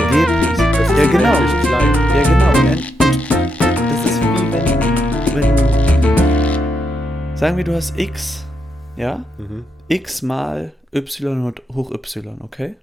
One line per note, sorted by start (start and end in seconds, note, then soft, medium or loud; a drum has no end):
0.00 0.53 E2 medium
0.00 0.23 A#3 medium
0.00 0.23 A#4 medium
0.00 0.13 D5 medium
0.12 0.29 C5 medium
0.12 high bongo medium
0.12 high conga soft
0.12 long guiro medium
0.12 maracas medium
0.27 0.40 E3 medium
0.27 0.40 E4 medium
0.27 0.58 A#4 medium
0.27 high bongo soft
0.27 high conga soft
0.27 maracas soft
0.42 0.56 A#3 medium
0.42 0.56 A#4 medium
0.42 high bongo medium
0.42 high conga medium
0.42 short guiro medium
0.42 maracas medium
0.57 1.00 A1 medium
0.57 0.83 E3 medium
0.57 0.83 E4 medium
0.57 0.72 D5 medium
0.57 high bongo soft
0.57 high conga soft
0.57 short guiro medium
0.57 maracas soft
0.73 0.89 C#5 medium
0.73 high bongo medium
0.73 high conga soft
0.73 long guiro medium
0.73 maracas medium
0.88 1.14 G3 medium
0.88 1.14 G4 medium
0.88 1.13 A4 medium
0.88 high conga soft
0.88 maracas soft
1.03 1.74 D2 medium
1.03 high bongo soft
1.03 low bongo medium
1.03 high conga medium
1.03 short guiro medium
1.03 maracas medium
1.14 1.18 G4 medium
1.18 1.32 D4 medium
1.18 1.32 D5 medium
1.18 high bongo soft
1.18 high conga medium
1.18 short guiro medium
1.18 maracas soft
1.24 1.61 A#4 medium
1.33 1.47 D3 medium
1.33 1.47 D4 medium
1.33 high bongo medium
1.33 high conga soft
1.33 long guiro medium
1.33 maracas medium
1.49 1.75 F3 medium
1.49 1.75 F4 medium
1.49 high bongo soft
1.49 high conga soft
1.49 maracas soft
1.64 1.97 C5 medium
1.64 high bongo medium
1.64 high conga medium
1.64 short guiro medium
1.64 maracas medium
1.79 2.22 A1 medium
1.79 2.04 D3 medium
1.79 2.05 D4 medium
1.79 high bongo soft
1.79 high conga soft
1.79 short guiro medium
1.79 maracas soft
1.94 2.26 A#4 medium
1.94 high bongo medium
1.94 high conga soft
1.94 long guiro medium
1.94 maracas medium
2.09 2.34 F3 medium
2.09 2.35 F4 medium
2.09 high conga soft
2.09 maracas soft
2.24 2.53 C2 medium
2.24 2.54 A4 medium
2.24 high bongo soft
2.24 low bongo medium
2.24 high conga medium
2.24 short guiro medium
2.24 maracas medium
2.39 2.53 G3 medium
2.39 2.53 G4 medium
2.39 high bongo soft
2.39 short guiro medium
2.39 maracas soft
2.54 2.66 C2 loud
2.54 2.65 A#3 loud
2.54 2.65 C4 loud
2.54 2.65 D#4 loud
2.54 2.62 C5 medium
2.54 low bongo medium
2.54 high conga medium
2.54 long guiro medium
2.54 maracas loud
3.00 3.11 C2 medium
3.00 3.10 A#3 medium
3.00 3.10 C4 loud
3.00 3.10 D#4 loud
3.00 3.08 C5 loud
3.00 low bongo medium
3.00 high conga medium
3.00 long guiro medium
3.00 maracas medium
3.30 3.42 F2 medium
3.30 3.41 C4 medium
3.30 3.41 D#4 medium
3.30 3.41 F4 medium
3.30 3.38 A4 medium
3.30 low bongo medium
3.30 high conga medium
3.30 long guiro medium
3.30 maracas medium
3.60 3.72 F2 medium
3.60 3.71 C4 medium
3.60 3.71 D#4 medium
3.60 3.71 F4 loud
3.60 3.69 A4 medium
3.60 low bongo loud
3.60 high conga medium
3.60 long guiro medium
3.60 maracas medium
3.76 4.01 A#2 medium
3.76 4.01 A#3 medium
3.76 4.01 A#4 medium
3.76 high bongo medium
3.76 high conga soft
3.76 long guiro medium
3.76 maracas medium
3.91 high bongo soft
3.91 high conga soft
3.91 maracas soft
4.06 4.19 A#2 medium
4.06 4.19 A#3 medium
4.06 4.19 A#4 medium
4.06 high bongo medium
4.06 high conga medium
4.06 short guiro medium
4.06 maracas medium
4.21 4.63 A1 medium
4.21 4.46 A2 medium
4.21 4.47 A3 medium
4.21 4.46 A4 medium
4.21 high bongo soft
4.21 high conga soft
4.21 short guiro medium
4.21 maracas soft
4.36 high bongo medium
4.36 high conga soft
4.36 long guiro medium
4.36 maracas medium
4.52 4.64 C#3 medium
4.52 4.64 C#4 medium
4.52 4.64 E4 medium
4.52 high conga soft
4.52 maracas soft
4.66 5.36 E1 medium
4.66 4.79 C#3 medium
4.66 4.79 C#4 medium
4.66 4.80 E4 medium
4.66 high bongo soft
4.66 low bongo medium
4.66 high conga medium
4.66 short guiro medium
4.66 maracas medium
4.81 5.06 A#2 medium
4.81 5.06 A#3 medium
4.81 5.07 A#4 medium
4.81 high bongo soft
4.81 high conga medium
4.81 short guiro medium
4.81 maracas soft
4.96 high bongo medium
4.96 high conga soft
4.96 long guiro medium
4.96 maracas medium
5.12 5.37 D3 medium
5.12 5.37 D4 medium
5.12 5.37 E4 medium
5.12 high bongo soft
5.12 high conga soft
5.12 maracas soft
5.27 high bongo medium
5.27 high conga medium
5.27 short guiro medium
5.27 maracas medium
5.41 5.85 A1 medium
5.41 5.66 C#3 medium
5.41 5.67 C#4 medium
5.41 5.67 E4 medium
5.41 high bongo soft
5.41 short guiro medium
5.41 maracas soft
5.57 high bongo medium
5.57 high conga soft
5.57 long guiro medium
5.57 maracas medium
5.72 5.97 C#3 medium
5.72 5.97 C#4 medium
5.72 5.97 E4 medium
5.72 high conga soft
5.72 maracas soft
5.87 6.14 D2 medium
5.87 high bongo soft
5.87 low bongo medium
5.87 high conga medium
5.87 short guiro medium
5.87 maracas medium
6.02 6.15 A2 medium
6.02 6.15 A3 medium
6.02 6.16 A4 medium
6.02 high bongo soft
6.02 high conga medium
6.02 short guiro medium
6.02 maracas soft
6.17 10.06 D2 medium
6.17 10.06 D3 medium
6.17 10.06 A3 medium
6.17 10.06 C4 medium
6.17 10.06 D4 medium
6.17 10.06 E4 medium
6.17 10.06 F4 medium
6.17 low bongo medium
6.17 low conga medium
6.17 long guiro medium
6.17 maracas medium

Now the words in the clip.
Ergebnis. Es ist Ja, genau. unendlich klein. Ja, genau. Und, und das ist wie wenn du, wenn du, sagen wir, du hast x, ja, Mhm. x mal y und hoch y, okay?